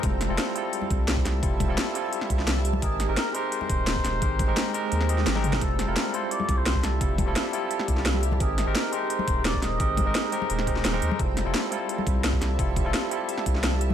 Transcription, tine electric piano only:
X:1
M:4/4
L:1/16
Q:1/4=172
K:F
V:1 name="Tine electric piano"
[G,CEFA]3 [G,CEFA]3 [G,CEFA]8- [G,CEFA]2 | [G,CEFA]3 [G,CEFA]3 [G,CEFA]8- [G,CEFA]2 | [_A,C_EGB]3 [A,CEGB]3 [A,CEGB]8- [A,CEGB]2 | [_A,C_EGB]3 [A,CEGB]3 [A,CEGB]4 [A,CEG_e] z2 [A,CEGB]3 |
[G,CEFA]3 [G,CEFA]3 [G,CEFA]8- [G,CEFA]2 | [G,CEFA]3 [G,CEFA]3 [G,CEFA]8- [G,CEFA]2 | [_A,C_EGB]3 [A,CEGB]3 [A,CEGB]8- [A,CEGB]2 | [_A,C_EGB]3 [A,CEGB]3 [A,CEGB]4 [A,CEG_e] z2 [A,CEGB]3 |
[G,CEFA]3 [G,CEFA]3 [G,CEFA]8- [G,CEFA]2 | [G,CEFA]3 [G,CEFA]3 [G,CEFA]8- [G,CEFA]2 |]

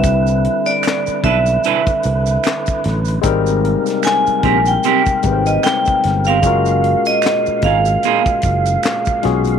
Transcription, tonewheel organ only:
X:1
M:4/4
L:1/8
Q:"Swing 16ths" 1/4=75
K:Cdor
V:1 name="Tonewheel organ"
[D,=E=B]8 | [C,B,B]8 | [B,,_A,f]8 |]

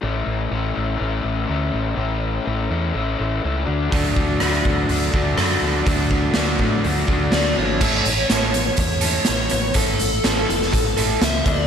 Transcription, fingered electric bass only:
X:1
M:4/4
L:1/8
Q:1/4=123
K:A
V:1 name="Fingered electric bass" clef=bass
A,,, A,,, A,,, A,,, A,,, A,,, D,, A,,, | A,,,2 A,,, E,, A,,, A,,, C,, D,, | D,, D,, D,, D,, D,, D,, F,, D,, | D,,2 D,, A,, D,, D,, D,, G,,, |
A,,, A,,, A,,,2 E,,2 A,,, A,,, | A,,, A,,, A,,, E,,, A,,, A,,, C,, D,, |]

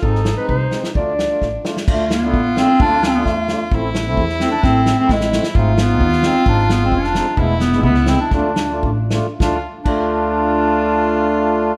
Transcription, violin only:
X:1
M:2/4
L:1/16
Q:1/4=130
K:none
V:1 name="Violin"
^D8 | D6 z2 | F8- | F8 |
E8- | E4 E4 | F8- | F8 |
E4 E4 | D6 z2 | F z2 F4- F- | F8 |]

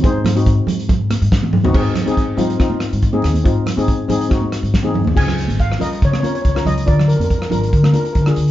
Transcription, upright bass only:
X:1
M:4/4
L:1/16
Q:"Swing 16ths" 1/4=140
K:Abmix
V:1 name="Upright bass" clef=bass
A,,6 A,,4- A,, A,, A,,4 | A,,3 A,,3 A,,2 A,,3 A,,3 E,,2 | A,,3 A,,3 A,,2 A,,3 A,,3 E,,2 | D,,3 A,,,3 C,,2 D,2 z2 D,,2 D,,2 |
=D,,3 F,,3 A,,,2 =D,2 z2 D,,2 D,,2 |]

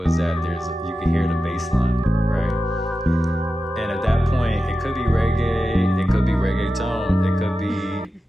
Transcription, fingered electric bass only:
X:1
M:12/8
L:1/8
Q:3/8=60
K:Em
V:1 name="Fingered electric bass" clef=bass
E,,3 E,,2 B,,, A,,,3 E,,3 | E,,,3 E,,,2 F,, B,,,3 F,,3 |]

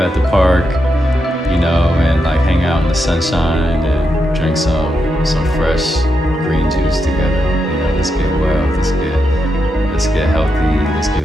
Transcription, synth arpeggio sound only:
X:1
M:4/4
L:1/16
Q:1/4=150
K:Elyd
V:1 name="Synth arpeggio sound"
=c =G e B =D c G e B D c G e B D c | =G e B =D =c G e B D c G D c G G E | D A F D G D A F D G D A F D G D | A F D G D A F D G D A F D G D A |
F C G C A F C G C A F C G C A F | C G C A F C G C A F E c A z C E | A D D G D A D D G D A D D G D A |]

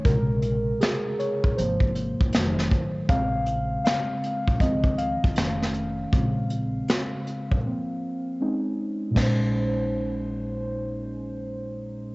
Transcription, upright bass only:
X:1
M:4/4
L:1/16
Q:"Swing 16ths" 1/4=79
K:Bbm
V:1 name="Upright bass" clef=bass
B,,,4 z3 B,,, A,,,3 A,,, F,,,2 =A,,,2 | B,,,4 z3 B,,, D,,3 C,, F,,,4 | B,,,4 z3 B,,, z8 | B,,,16 |]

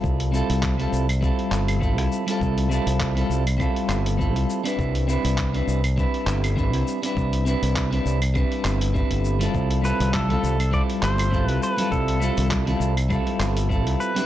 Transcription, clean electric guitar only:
X:1
M:4/4
L:1/16
Q:"Swing 16ths" 1/4=101
K:Flyd
V:1 name="Clean electric guitar"
[G,CEFA]2 [G,CEFA]3 [G,CEFA]2 z [G,CEFA]4 [G,CEFA]3 [G,CEFA]- | [G,CEFA]2 [G,CEFA]3 [G,CEFA]2 z [G,CEFA]4 [G,CEFA]3 [G,CDEB]- | [G,CDEB]2 [G,CDEB]3 [G,CDEB]2 z [G,CDEB]4 [G,CDEB]3 [G,CDEB]- | [G,CDEB]2 [G,CDEB]3 [G,CDEB]2 z [G,CDEB]4 [G,CDEB]3 [G,CEFA]- |
[G,CEFA]2 [G,CEFA]3 [G,CEFA]2 z [G,CEFA]4 [G,CEFA]3 [G,CEFA]- | [G,CEFA]2 [G,CEFA]3 [G,CEFA]2 z [G,CEFA]4 [G,CEFA]3 [G,CDEB] |]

